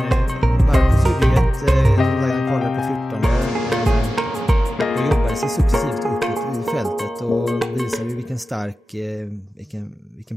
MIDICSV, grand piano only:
0, 0, Header, 1, 2, 480
1, 0, Start_track
1, 0, Tempo, 625000
1, 566, Time_signature, 4, 2, 24, 8
1, 7566, End_track
2, 0, Start_track
2, 0, Title_t, "Grand piano"
2, 0, Program_c, 0, 0
2, 0, Control_c, 0, 64, 127
2, 0, Note_on_c, 0, 48, 92
2, 0, Note_on_c, 0, 60, 82
2, 0, Note_on_c, 0, 67, 80
2, 0, Note_on_c, 0, 73, 78
2, 0, Note_on_c, 0, 75, 101
2, 371, Note_off_c, 0, 48, 0
2, 374, Note_off_c, 0, 60, 0
2, 378, Note_off_c, 0, 67, 0
2, 406, Note_off_c, 0, 75, 0
2, 557, Note_on_c, 0, 48, 87
2, 564, Note_on_c, 0, 60, 77
2, 570, Note_on_c, 0, 67, 81
2, 577, Note_on_c, 0, 75, 96
2, 1331, Note_off_c, 0, 48, 0
2, 1335, Note_off_c, 0, 60, 0
2, 1338, Note_off_c, 0, 67, 0
2, 1341, Note_off_c, 0, 75, 0
2, 1517, Note_on_c, 0, 48, 88
2, 1523, Note_on_c, 0, 60, 84
2, 1529, Note_on_c, 0, 67, 82
2, 1536, Note_on_c, 0, 75, 93
2, 1754, Note_off_c, 0, 75, 0
2, 1766, Note_on_c, 0, 75, 76
2, 1889, Note_off_c, 0, 75, 0
2, 1898, Note_on_c, 0, 77, 72
2, 1998, Note_off_c, 0, 77, 0
2, 2006, Note_on_c, 0, 79, 73
2, 2129, Note_off_c, 0, 79, 0
2, 2138, Note_on_c, 0, 80, 72
2, 2291, Note_off_c, 0, 48, 0
2, 2294, Note_off_c, 0, 60, 0
2, 2297, Note_off_c, 0, 67, 0
2, 2462, Note_off_c, 0, 80, 0
2, 2477, Note_on_c, 0, 58, 85
2, 2484, Note_on_c, 0, 65, 77
2, 2490, Note_on_c, 0, 68, 73
2, 2496, Note_off_c, 0, 73, 0
2, 2496, Control_c, 0, 64, 0
2, 2496, Note_on_c, 0, 73, 90
2, 2643, Control_c, 0, 64, 127
2, 3251, Note_off_c, 0, 58, 0
2, 3255, Note_off_c, 0, 65, 0
2, 3258, Note_off_c, 0, 68, 0
2, 3261, Note_off_c, 0, 73, 0
2, 3677, Note_on_c, 0, 58, 84
2, 3683, Note_on_c, 0, 65, 78
2, 3689, Note_on_c, 0, 68, 77
2, 3696, Note_on_c, 0, 75, 89
2, 4265, Note_off_c, 0, 58, 0
2, 4268, Note_off_c, 0, 65, 0
2, 4271, Note_off_c, 0, 68, 0
2, 4274, Note_off_c, 0, 75, 0
2, 4397, Note_on_c, 0, 58, 83
2, 4403, Note_on_c, 0, 65, 72
2, 4409, Note_on_c, 0, 68, 78
2, 4416, Note_on_c, 0, 73, 90
2, 5171, Note_off_c, 0, 58, 0
2, 5174, Note_off_c, 0, 65, 0
2, 5177, Note_off_c, 0, 68, 0
2, 5181, Note_off_c, 0, 73, 0
2, 5596, Note_on_c, 0, 58, 81
2, 5603, Note_on_c, 0, 65, 72
2, 5609, Note_on_c, 0, 68, 77
2, 5615, Note_on_c, 0, 73, 91
2, 6184, Note_off_c, 0, 58, 0
2, 6188, Note_off_c, 0, 65, 0
2, 6191, Note_off_c, 0, 68, 0
2, 6194, Note_off_c, 0, 73, 0
2, 6337, Control_c, 0, 64, 0
2, 7566, End_track
0, 0, End_of_file